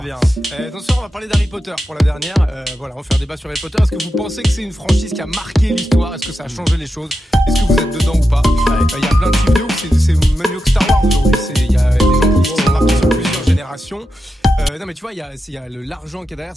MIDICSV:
0, 0, Header, 1, 5, 480
1, 0, Start_track
1, 0, Key_signature, -3, "major"
1, 0, Tempo, 444444
1, 240, Time_signature, 4, 2, 24, 8
1, 15863, End_track
2, 0, Start_track
2, 0, Title_t, "Synth pluck"
2, 0, Program_c, 0, 84
2, 7920, Note_on_c, 0, 79, 90
2, 8083, Note_off_c, 0, 79, 0
2, 9119, Note_on_c, 0, 84, 89
2, 9214, Note_off_c, 0, 84, 0
2, 9268, Note_on_c, 0, 84, 74
2, 9327, Note_off_c, 0, 84, 0
2, 9357, Note_on_c, 0, 87, 93
2, 9522, Note_off_c, 0, 87, 0
2, 9838, Note_on_c, 0, 87, 89
2, 10228, Note_off_c, 0, 87, 0
2, 11759, Note_on_c, 0, 79, 92
2, 11923, Note_off_c, 0, 79, 0
2, 12960, Note_on_c, 0, 84, 86
2, 13055, Note_off_c, 0, 84, 0
2, 13109, Note_on_c, 0, 84, 75
2, 13167, Note_off_c, 0, 84, 0
2, 13679, Note_on_c, 0, 87, 90
2, 14068, Note_off_c, 0, 87, 0
2, 15601, Note_on_c, 0, 79, 91
2, 15764, Note_off_c, 0, 79, 0
2, 15863, End_track
3, 0, Start_track
3, 0, Title_t, "Synth stab"
3, 0, Program_c, 1, 62
3, 389, Note_on_c, 1, 58, 88
3, 389, Note_on_c, 1, 63, 79
3, 389, Note_on_c, 1, 65, 80
3, 389, Note_on_c, 1, 67, 79
3, 389, Note_on_c, 1, 74, 97
3, 482, Note_off_c, 1, 58, 0
3, 482, Note_off_c, 1, 63, 0
3, 482, Note_off_c, 1, 65, 0
3, 482, Note_off_c, 1, 67, 0
3, 482, Note_off_c, 1, 74, 0
3, 628, Note_on_c, 1, 58, 92
3, 628, Note_on_c, 1, 63, 85
3, 628, Note_on_c, 1, 65, 86
3, 628, Note_on_c, 1, 67, 82
3, 628, Note_on_c, 1, 74, 102
3, 1418, Note_off_c, 1, 58, 0
3, 1418, Note_off_c, 1, 63, 0
3, 1418, Note_off_c, 1, 65, 0
3, 1418, Note_off_c, 1, 67, 0
3, 1418, Note_off_c, 1, 74, 0
3, 1439, Note_on_c, 1, 58, 93
3, 1439, Note_on_c, 1, 65, 90
3, 1439, Note_on_c, 1, 74, 105
3, 1440, Note_on_c, 1, 63, 88
3, 1440, Note_on_c, 1, 67, 90
3, 1645, Note_off_c, 1, 58, 0
3, 1645, Note_off_c, 1, 63, 0
3, 1645, Note_off_c, 1, 65, 0
3, 1645, Note_off_c, 1, 67, 0
3, 1645, Note_off_c, 1, 74, 0
3, 1680, Note_on_c, 1, 58, 73
3, 1680, Note_on_c, 1, 63, 68
3, 1680, Note_on_c, 1, 65, 71
3, 1680, Note_on_c, 1, 67, 68
3, 1680, Note_on_c, 1, 77, 82
3, 1829, Note_off_c, 1, 58, 0
3, 1829, Note_off_c, 1, 65, 0
3, 1829, Note_off_c, 1, 67, 0
3, 1829, Note_off_c, 1, 77, 0
3, 1830, Note_off_c, 1, 63, 0
3, 2307, Note_on_c, 1, 58, 78
3, 2307, Note_on_c, 1, 63, 70
3, 2307, Note_on_c, 1, 67, 72
3, 2308, Note_on_c, 1, 68, 69
3, 2308, Note_on_c, 1, 72, 85
3, 2401, Note_off_c, 1, 58, 0
3, 2401, Note_off_c, 1, 63, 0
3, 2401, Note_off_c, 1, 67, 0
3, 2401, Note_off_c, 1, 68, 0
3, 2401, Note_off_c, 1, 72, 0
3, 2547, Note_on_c, 1, 58, 83
3, 2547, Note_on_c, 1, 67, 77
3, 2547, Note_on_c, 1, 68, 77
3, 2547, Note_on_c, 1, 72, 94
3, 2548, Note_on_c, 1, 63, 79
3, 2641, Note_off_c, 1, 58, 0
3, 2641, Note_off_c, 1, 63, 0
3, 2641, Note_off_c, 1, 67, 0
3, 2641, Note_off_c, 1, 68, 0
3, 2641, Note_off_c, 1, 72, 0
3, 4227, Note_on_c, 1, 63, 81
3, 4227, Note_on_c, 1, 65, 83
3, 4227, Note_on_c, 1, 67, 79
3, 4227, Note_on_c, 1, 72, 98
3, 4228, Note_on_c, 1, 56, 90
3, 4321, Note_off_c, 1, 56, 0
3, 4321, Note_off_c, 1, 63, 0
3, 4321, Note_off_c, 1, 65, 0
3, 4321, Note_off_c, 1, 67, 0
3, 4321, Note_off_c, 1, 72, 0
3, 4466, Note_on_c, 1, 65, 87
3, 4467, Note_on_c, 1, 56, 95
3, 4467, Note_on_c, 1, 63, 86
3, 4467, Note_on_c, 1, 67, 86
3, 4467, Note_on_c, 1, 72, 102
3, 5257, Note_off_c, 1, 56, 0
3, 5257, Note_off_c, 1, 63, 0
3, 5257, Note_off_c, 1, 65, 0
3, 5257, Note_off_c, 1, 67, 0
3, 5257, Note_off_c, 1, 72, 0
3, 5279, Note_on_c, 1, 56, 98
3, 5279, Note_on_c, 1, 63, 90
3, 5279, Note_on_c, 1, 65, 88
3, 5279, Note_on_c, 1, 67, 87
3, 5279, Note_on_c, 1, 72, 109
3, 5484, Note_off_c, 1, 63, 0
3, 5484, Note_off_c, 1, 65, 0
3, 5484, Note_off_c, 1, 67, 0
3, 5484, Note_off_c, 1, 72, 0
3, 5485, Note_off_c, 1, 56, 0
3, 5520, Note_on_c, 1, 56, 76
3, 5520, Note_on_c, 1, 63, 67
3, 5520, Note_on_c, 1, 65, 68
3, 5520, Note_on_c, 1, 67, 68
3, 5520, Note_on_c, 1, 75, 83
3, 5669, Note_off_c, 1, 56, 0
3, 5669, Note_off_c, 1, 65, 0
3, 5669, Note_off_c, 1, 67, 0
3, 5669, Note_off_c, 1, 75, 0
3, 5670, Note_off_c, 1, 63, 0
3, 6149, Note_on_c, 1, 58, 76
3, 6149, Note_on_c, 1, 63, 71
3, 6149, Note_on_c, 1, 65, 72
3, 6149, Note_on_c, 1, 68, 71
3, 6149, Note_on_c, 1, 72, 86
3, 6242, Note_off_c, 1, 58, 0
3, 6242, Note_off_c, 1, 63, 0
3, 6242, Note_off_c, 1, 65, 0
3, 6242, Note_off_c, 1, 68, 0
3, 6242, Note_off_c, 1, 72, 0
3, 6388, Note_on_c, 1, 58, 84
3, 6388, Note_on_c, 1, 63, 78
3, 6388, Note_on_c, 1, 65, 80
3, 6388, Note_on_c, 1, 68, 79
3, 6388, Note_on_c, 1, 72, 96
3, 6481, Note_off_c, 1, 65, 0
3, 6482, Note_off_c, 1, 58, 0
3, 6482, Note_off_c, 1, 63, 0
3, 6482, Note_off_c, 1, 68, 0
3, 6482, Note_off_c, 1, 72, 0
3, 8068, Note_on_c, 1, 58, 85
3, 8068, Note_on_c, 1, 63, 83
3, 8068, Note_on_c, 1, 65, 81
3, 8068, Note_on_c, 1, 67, 82
3, 8068, Note_on_c, 1, 74, 100
3, 8161, Note_off_c, 1, 58, 0
3, 8161, Note_off_c, 1, 63, 0
3, 8161, Note_off_c, 1, 65, 0
3, 8161, Note_off_c, 1, 67, 0
3, 8161, Note_off_c, 1, 74, 0
3, 8307, Note_on_c, 1, 58, 94
3, 8307, Note_on_c, 1, 63, 86
3, 8307, Note_on_c, 1, 65, 88
3, 8307, Note_on_c, 1, 67, 84
3, 8307, Note_on_c, 1, 74, 107
3, 9097, Note_off_c, 1, 58, 0
3, 9097, Note_off_c, 1, 63, 0
3, 9097, Note_off_c, 1, 65, 0
3, 9097, Note_off_c, 1, 67, 0
3, 9097, Note_off_c, 1, 74, 0
3, 9119, Note_on_c, 1, 58, 95
3, 9119, Note_on_c, 1, 63, 86
3, 9119, Note_on_c, 1, 65, 91
3, 9119, Note_on_c, 1, 67, 85
3, 9119, Note_on_c, 1, 74, 106
3, 9324, Note_off_c, 1, 58, 0
3, 9324, Note_off_c, 1, 67, 0
3, 9324, Note_off_c, 1, 74, 0
3, 9325, Note_off_c, 1, 63, 0
3, 9325, Note_off_c, 1, 65, 0
3, 9358, Note_on_c, 1, 63, 68
3, 9358, Note_on_c, 1, 65, 67
3, 9358, Note_on_c, 1, 67, 70
3, 9358, Note_on_c, 1, 77, 82
3, 9359, Note_on_c, 1, 58, 78
3, 9509, Note_off_c, 1, 58, 0
3, 9509, Note_off_c, 1, 63, 0
3, 9509, Note_off_c, 1, 65, 0
3, 9509, Note_off_c, 1, 67, 0
3, 9509, Note_off_c, 1, 77, 0
3, 9988, Note_on_c, 1, 58, 79
3, 9988, Note_on_c, 1, 63, 72
3, 9988, Note_on_c, 1, 67, 71
3, 9988, Note_on_c, 1, 68, 70
3, 9988, Note_on_c, 1, 72, 86
3, 10081, Note_off_c, 1, 58, 0
3, 10081, Note_off_c, 1, 63, 0
3, 10081, Note_off_c, 1, 67, 0
3, 10081, Note_off_c, 1, 68, 0
3, 10081, Note_off_c, 1, 72, 0
3, 10228, Note_on_c, 1, 58, 84
3, 10228, Note_on_c, 1, 63, 81
3, 10228, Note_on_c, 1, 72, 95
3, 10229, Note_on_c, 1, 67, 80
3, 10229, Note_on_c, 1, 68, 77
3, 10321, Note_off_c, 1, 58, 0
3, 10321, Note_off_c, 1, 63, 0
3, 10321, Note_off_c, 1, 72, 0
3, 10322, Note_off_c, 1, 67, 0
3, 10322, Note_off_c, 1, 68, 0
3, 11908, Note_on_c, 1, 56, 91
3, 11908, Note_on_c, 1, 63, 83
3, 11909, Note_on_c, 1, 65, 80
3, 11909, Note_on_c, 1, 67, 82
3, 11909, Note_on_c, 1, 72, 97
3, 12001, Note_off_c, 1, 56, 0
3, 12001, Note_off_c, 1, 63, 0
3, 12002, Note_off_c, 1, 65, 0
3, 12002, Note_off_c, 1, 67, 0
3, 12002, Note_off_c, 1, 72, 0
3, 12148, Note_on_c, 1, 56, 94
3, 12148, Note_on_c, 1, 63, 86
3, 12148, Note_on_c, 1, 65, 84
3, 12148, Note_on_c, 1, 72, 102
3, 12149, Note_on_c, 1, 67, 88
3, 12938, Note_off_c, 1, 56, 0
3, 12938, Note_off_c, 1, 63, 0
3, 12938, Note_off_c, 1, 65, 0
3, 12938, Note_off_c, 1, 67, 0
3, 12938, Note_off_c, 1, 72, 0
3, 12959, Note_on_c, 1, 56, 98
3, 12959, Note_on_c, 1, 63, 90
3, 12959, Note_on_c, 1, 65, 89
3, 12959, Note_on_c, 1, 67, 90
3, 12959, Note_on_c, 1, 72, 104
3, 13164, Note_off_c, 1, 56, 0
3, 13164, Note_off_c, 1, 63, 0
3, 13164, Note_off_c, 1, 65, 0
3, 13164, Note_off_c, 1, 72, 0
3, 13165, Note_off_c, 1, 67, 0
3, 13198, Note_on_c, 1, 56, 77
3, 13198, Note_on_c, 1, 63, 67
3, 13198, Note_on_c, 1, 67, 69
3, 13199, Note_on_c, 1, 65, 69
3, 13199, Note_on_c, 1, 75, 83
3, 13349, Note_off_c, 1, 56, 0
3, 13349, Note_off_c, 1, 63, 0
3, 13349, Note_off_c, 1, 65, 0
3, 13349, Note_off_c, 1, 67, 0
3, 13349, Note_off_c, 1, 75, 0
3, 13828, Note_on_c, 1, 58, 82
3, 13828, Note_on_c, 1, 63, 74
3, 13828, Note_on_c, 1, 65, 70
3, 13828, Note_on_c, 1, 68, 74
3, 13828, Note_on_c, 1, 72, 88
3, 13921, Note_off_c, 1, 58, 0
3, 13921, Note_off_c, 1, 63, 0
3, 13921, Note_off_c, 1, 65, 0
3, 13921, Note_off_c, 1, 68, 0
3, 13922, Note_off_c, 1, 72, 0
3, 14067, Note_on_c, 1, 58, 87
3, 14067, Note_on_c, 1, 63, 83
3, 14067, Note_on_c, 1, 65, 79
3, 14067, Note_on_c, 1, 68, 80
3, 14067, Note_on_c, 1, 72, 100
3, 14161, Note_off_c, 1, 58, 0
3, 14161, Note_off_c, 1, 63, 0
3, 14161, Note_off_c, 1, 65, 0
3, 14161, Note_off_c, 1, 68, 0
3, 14161, Note_off_c, 1, 72, 0
3, 15747, Note_on_c, 1, 63, 80
3, 15747, Note_on_c, 1, 65, 81
3, 15748, Note_on_c, 1, 58, 86
3, 15748, Note_on_c, 1, 67, 83
3, 15748, Note_on_c, 1, 74, 99
3, 15841, Note_off_c, 1, 58, 0
3, 15841, Note_off_c, 1, 63, 0
3, 15841, Note_off_c, 1, 65, 0
3, 15841, Note_off_c, 1, 67, 0
3, 15841, Note_off_c, 1, 74, 0
3, 15863, End_track
4, 0, Start_track
4, 0, Title_t, "FM bass"
4, 0, Program_c, 2, 39
4, 7921, Note_on_c, 2, 27, 93
4, 8271, Note_off_c, 2, 27, 0
4, 8309, Note_on_c, 2, 27, 84
4, 8386, Note_off_c, 2, 27, 0
4, 8789, Note_on_c, 2, 34, 89
4, 9097, Note_off_c, 2, 34, 0
4, 9120, Note_on_c, 2, 27, 90
4, 9471, Note_off_c, 2, 27, 0
4, 9508, Note_on_c, 2, 39, 82
4, 9585, Note_off_c, 2, 39, 0
4, 9841, Note_on_c, 2, 32, 94
4, 10191, Note_off_c, 2, 32, 0
4, 10229, Note_on_c, 2, 32, 85
4, 10305, Note_off_c, 2, 32, 0
4, 10708, Note_on_c, 2, 39, 91
4, 11017, Note_off_c, 2, 39, 0
4, 11040, Note_on_c, 2, 27, 88
4, 11165, Note_off_c, 2, 27, 0
4, 11521, Note_on_c, 2, 29, 93
4, 11645, Note_off_c, 2, 29, 0
4, 11760, Note_on_c, 2, 29, 96
4, 12111, Note_off_c, 2, 29, 0
4, 12150, Note_on_c, 2, 29, 85
4, 12226, Note_off_c, 2, 29, 0
4, 12629, Note_on_c, 2, 36, 91
4, 12937, Note_off_c, 2, 36, 0
4, 12960, Note_on_c, 2, 29, 88
4, 13311, Note_off_c, 2, 29, 0
4, 13348, Note_on_c, 2, 41, 83
4, 13425, Note_off_c, 2, 41, 0
4, 13680, Note_on_c, 2, 34, 92
4, 14031, Note_off_c, 2, 34, 0
4, 14068, Note_on_c, 2, 34, 87
4, 14145, Note_off_c, 2, 34, 0
4, 14548, Note_on_c, 2, 41, 92
4, 14640, Note_off_c, 2, 41, 0
4, 15601, Note_on_c, 2, 27, 96
4, 15863, Note_off_c, 2, 27, 0
4, 15863, End_track
5, 0, Start_track
5, 0, Title_t, "Drums"
5, 240, Note_on_c, 9, 36, 109
5, 348, Note_off_c, 9, 36, 0
5, 480, Note_on_c, 9, 46, 108
5, 588, Note_off_c, 9, 46, 0
5, 960, Note_on_c, 9, 36, 59
5, 960, Note_on_c, 9, 46, 101
5, 1068, Note_off_c, 9, 36, 0
5, 1068, Note_off_c, 9, 46, 0
5, 1440, Note_on_c, 9, 36, 100
5, 1440, Note_on_c, 9, 46, 100
5, 1548, Note_off_c, 9, 36, 0
5, 1548, Note_off_c, 9, 46, 0
5, 1920, Note_on_c, 9, 46, 100
5, 2028, Note_off_c, 9, 46, 0
5, 2160, Note_on_c, 9, 36, 112
5, 2268, Note_off_c, 9, 36, 0
5, 2399, Note_on_c, 9, 46, 99
5, 2507, Note_off_c, 9, 46, 0
5, 2548, Note_on_c, 9, 36, 106
5, 2656, Note_off_c, 9, 36, 0
5, 2879, Note_on_c, 9, 46, 99
5, 2987, Note_off_c, 9, 46, 0
5, 3359, Note_on_c, 9, 46, 99
5, 3360, Note_on_c, 9, 36, 60
5, 3467, Note_off_c, 9, 46, 0
5, 3468, Note_off_c, 9, 36, 0
5, 3840, Note_on_c, 9, 46, 99
5, 3948, Note_off_c, 9, 46, 0
5, 4080, Note_on_c, 9, 36, 112
5, 4188, Note_off_c, 9, 36, 0
5, 4319, Note_on_c, 9, 46, 100
5, 4427, Note_off_c, 9, 46, 0
5, 4800, Note_on_c, 9, 36, 62
5, 4801, Note_on_c, 9, 46, 97
5, 4908, Note_off_c, 9, 36, 0
5, 4909, Note_off_c, 9, 46, 0
5, 5280, Note_on_c, 9, 36, 104
5, 5280, Note_on_c, 9, 46, 93
5, 5388, Note_off_c, 9, 36, 0
5, 5388, Note_off_c, 9, 46, 0
5, 5760, Note_on_c, 9, 46, 97
5, 5868, Note_off_c, 9, 46, 0
5, 6001, Note_on_c, 9, 36, 109
5, 6109, Note_off_c, 9, 36, 0
5, 6240, Note_on_c, 9, 46, 97
5, 6348, Note_off_c, 9, 46, 0
5, 6389, Note_on_c, 9, 36, 105
5, 6497, Note_off_c, 9, 36, 0
5, 6720, Note_on_c, 9, 46, 94
5, 6828, Note_off_c, 9, 46, 0
5, 7200, Note_on_c, 9, 46, 94
5, 7201, Note_on_c, 9, 36, 61
5, 7308, Note_off_c, 9, 46, 0
5, 7309, Note_off_c, 9, 36, 0
5, 7680, Note_on_c, 9, 46, 94
5, 7788, Note_off_c, 9, 46, 0
5, 7916, Note_on_c, 9, 82, 47
5, 7921, Note_on_c, 9, 36, 109
5, 8024, Note_off_c, 9, 82, 0
5, 8029, Note_off_c, 9, 36, 0
5, 8078, Note_on_c, 9, 82, 27
5, 8156, Note_off_c, 9, 82, 0
5, 8156, Note_on_c, 9, 82, 80
5, 8160, Note_on_c, 9, 46, 97
5, 8264, Note_off_c, 9, 82, 0
5, 8268, Note_off_c, 9, 46, 0
5, 8314, Note_on_c, 9, 82, 41
5, 8400, Note_on_c, 9, 37, 116
5, 8404, Note_off_c, 9, 82, 0
5, 8404, Note_on_c, 9, 82, 49
5, 8508, Note_off_c, 9, 37, 0
5, 8512, Note_off_c, 9, 82, 0
5, 8551, Note_on_c, 9, 82, 27
5, 8640, Note_on_c, 9, 36, 60
5, 8640, Note_on_c, 9, 46, 94
5, 8641, Note_off_c, 9, 82, 0
5, 8641, Note_on_c, 9, 82, 91
5, 8748, Note_off_c, 9, 36, 0
5, 8748, Note_off_c, 9, 46, 0
5, 8749, Note_off_c, 9, 82, 0
5, 8786, Note_on_c, 9, 82, 38
5, 8877, Note_off_c, 9, 82, 0
5, 8877, Note_on_c, 9, 82, 44
5, 8985, Note_off_c, 9, 82, 0
5, 9026, Note_on_c, 9, 82, 26
5, 9115, Note_off_c, 9, 82, 0
5, 9115, Note_on_c, 9, 82, 90
5, 9120, Note_on_c, 9, 36, 100
5, 9120, Note_on_c, 9, 46, 96
5, 9223, Note_off_c, 9, 82, 0
5, 9228, Note_off_c, 9, 36, 0
5, 9228, Note_off_c, 9, 46, 0
5, 9264, Note_on_c, 9, 82, 36
5, 9360, Note_off_c, 9, 82, 0
5, 9360, Note_on_c, 9, 37, 117
5, 9360, Note_on_c, 9, 82, 52
5, 9468, Note_off_c, 9, 37, 0
5, 9468, Note_off_c, 9, 82, 0
5, 9506, Note_on_c, 9, 82, 24
5, 9600, Note_on_c, 9, 46, 95
5, 9604, Note_off_c, 9, 82, 0
5, 9604, Note_on_c, 9, 82, 91
5, 9708, Note_off_c, 9, 46, 0
5, 9712, Note_off_c, 9, 82, 0
5, 9749, Note_on_c, 9, 38, 60
5, 9751, Note_on_c, 9, 82, 36
5, 9840, Note_on_c, 9, 36, 102
5, 9842, Note_off_c, 9, 82, 0
5, 9842, Note_on_c, 9, 82, 48
5, 9857, Note_off_c, 9, 38, 0
5, 9948, Note_off_c, 9, 36, 0
5, 9950, Note_off_c, 9, 82, 0
5, 9991, Note_on_c, 9, 82, 26
5, 10080, Note_on_c, 9, 38, 48
5, 10080, Note_on_c, 9, 46, 101
5, 10081, Note_off_c, 9, 82, 0
5, 10081, Note_on_c, 9, 82, 88
5, 10188, Note_off_c, 9, 38, 0
5, 10188, Note_off_c, 9, 46, 0
5, 10189, Note_off_c, 9, 82, 0
5, 10229, Note_on_c, 9, 36, 100
5, 10234, Note_on_c, 9, 82, 34
5, 10314, Note_off_c, 9, 82, 0
5, 10314, Note_on_c, 9, 82, 46
5, 10320, Note_on_c, 9, 37, 113
5, 10337, Note_off_c, 9, 36, 0
5, 10422, Note_off_c, 9, 82, 0
5, 10428, Note_off_c, 9, 37, 0
5, 10468, Note_on_c, 9, 38, 54
5, 10472, Note_on_c, 9, 82, 25
5, 10560, Note_on_c, 9, 46, 100
5, 10566, Note_off_c, 9, 82, 0
5, 10566, Note_on_c, 9, 82, 90
5, 10576, Note_off_c, 9, 38, 0
5, 10668, Note_off_c, 9, 46, 0
5, 10674, Note_off_c, 9, 82, 0
5, 10714, Note_on_c, 9, 82, 38
5, 10804, Note_off_c, 9, 82, 0
5, 10804, Note_on_c, 9, 82, 47
5, 10912, Note_off_c, 9, 82, 0
5, 10956, Note_on_c, 9, 82, 25
5, 11037, Note_off_c, 9, 82, 0
5, 11037, Note_on_c, 9, 82, 82
5, 11040, Note_on_c, 9, 36, 57
5, 11041, Note_on_c, 9, 46, 98
5, 11145, Note_off_c, 9, 82, 0
5, 11148, Note_off_c, 9, 36, 0
5, 11149, Note_off_c, 9, 46, 0
5, 11192, Note_on_c, 9, 82, 34
5, 11280, Note_on_c, 9, 37, 112
5, 11284, Note_off_c, 9, 82, 0
5, 11284, Note_on_c, 9, 82, 46
5, 11388, Note_off_c, 9, 37, 0
5, 11392, Note_off_c, 9, 82, 0
5, 11429, Note_on_c, 9, 82, 23
5, 11518, Note_off_c, 9, 82, 0
5, 11518, Note_on_c, 9, 82, 81
5, 11520, Note_on_c, 9, 46, 96
5, 11626, Note_off_c, 9, 82, 0
5, 11628, Note_off_c, 9, 46, 0
5, 11669, Note_on_c, 9, 38, 62
5, 11672, Note_on_c, 9, 82, 33
5, 11760, Note_off_c, 9, 82, 0
5, 11760, Note_on_c, 9, 36, 108
5, 11760, Note_on_c, 9, 82, 51
5, 11777, Note_off_c, 9, 38, 0
5, 11868, Note_off_c, 9, 36, 0
5, 11868, Note_off_c, 9, 82, 0
5, 11914, Note_on_c, 9, 82, 23
5, 12000, Note_off_c, 9, 82, 0
5, 12000, Note_on_c, 9, 46, 107
5, 12000, Note_on_c, 9, 82, 77
5, 12108, Note_off_c, 9, 46, 0
5, 12108, Note_off_c, 9, 82, 0
5, 12147, Note_on_c, 9, 82, 37
5, 12240, Note_on_c, 9, 37, 115
5, 12247, Note_off_c, 9, 82, 0
5, 12247, Note_on_c, 9, 82, 52
5, 12348, Note_off_c, 9, 37, 0
5, 12355, Note_off_c, 9, 82, 0
5, 12378, Note_on_c, 9, 82, 23
5, 12479, Note_on_c, 9, 46, 101
5, 12480, Note_on_c, 9, 36, 58
5, 12481, Note_off_c, 9, 82, 0
5, 12481, Note_on_c, 9, 82, 83
5, 12587, Note_off_c, 9, 46, 0
5, 12588, Note_off_c, 9, 36, 0
5, 12589, Note_off_c, 9, 82, 0
5, 12629, Note_on_c, 9, 82, 38
5, 12718, Note_off_c, 9, 82, 0
5, 12718, Note_on_c, 9, 82, 44
5, 12826, Note_off_c, 9, 82, 0
5, 12867, Note_on_c, 9, 82, 24
5, 12960, Note_on_c, 9, 36, 96
5, 12960, Note_on_c, 9, 46, 103
5, 12962, Note_off_c, 9, 82, 0
5, 12962, Note_on_c, 9, 82, 85
5, 13068, Note_off_c, 9, 36, 0
5, 13068, Note_off_c, 9, 46, 0
5, 13070, Note_off_c, 9, 82, 0
5, 13108, Note_on_c, 9, 82, 35
5, 13197, Note_off_c, 9, 82, 0
5, 13197, Note_on_c, 9, 82, 53
5, 13200, Note_on_c, 9, 37, 110
5, 13305, Note_off_c, 9, 82, 0
5, 13308, Note_off_c, 9, 37, 0
5, 13344, Note_on_c, 9, 82, 22
5, 13439, Note_off_c, 9, 82, 0
5, 13439, Note_on_c, 9, 82, 82
5, 13441, Note_on_c, 9, 46, 102
5, 13547, Note_off_c, 9, 82, 0
5, 13549, Note_off_c, 9, 46, 0
5, 13589, Note_on_c, 9, 38, 64
5, 13589, Note_on_c, 9, 82, 36
5, 13680, Note_off_c, 9, 82, 0
5, 13680, Note_on_c, 9, 36, 110
5, 13680, Note_on_c, 9, 82, 50
5, 13697, Note_off_c, 9, 38, 0
5, 13788, Note_off_c, 9, 36, 0
5, 13788, Note_off_c, 9, 82, 0
5, 13835, Note_on_c, 9, 82, 26
5, 13920, Note_on_c, 9, 38, 53
5, 13920, Note_on_c, 9, 46, 107
5, 13922, Note_off_c, 9, 82, 0
5, 13922, Note_on_c, 9, 82, 84
5, 14028, Note_off_c, 9, 38, 0
5, 14028, Note_off_c, 9, 46, 0
5, 14030, Note_off_c, 9, 82, 0
5, 14068, Note_on_c, 9, 36, 98
5, 14075, Note_on_c, 9, 82, 35
5, 14160, Note_on_c, 9, 37, 116
5, 14168, Note_off_c, 9, 82, 0
5, 14168, Note_on_c, 9, 82, 47
5, 14176, Note_off_c, 9, 36, 0
5, 14268, Note_off_c, 9, 37, 0
5, 14276, Note_off_c, 9, 82, 0
5, 14304, Note_on_c, 9, 82, 25
5, 14309, Note_on_c, 9, 38, 58
5, 14398, Note_off_c, 9, 82, 0
5, 14398, Note_on_c, 9, 82, 76
5, 14399, Note_on_c, 9, 46, 105
5, 14417, Note_off_c, 9, 38, 0
5, 14506, Note_off_c, 9, 82, 0
5, 14507, Note_off_c, 9, 46, 0
5, 14547, Note_on_c, 9, 46, 63
5, 14547, Note_on_c, 9, 82, 35
5, 14655, Note_off_c, 9, 46, 0
5, 14655, Note_off_c, 9, 82, 0
5, 15600, Note_on_c, 9, 36, 109
5, 15610, Note_on_c, 9, 82, 48
5, 15708, Note_off_c, 9, 36, 0
5, 15718, Note_off_c, 9, 82, 0
5, 15757, Note_on_c, 9, 82, 28
5, 15863, Note_off_c, 9, 82, 0
5, 15863, End_track
0, 0, End_of_file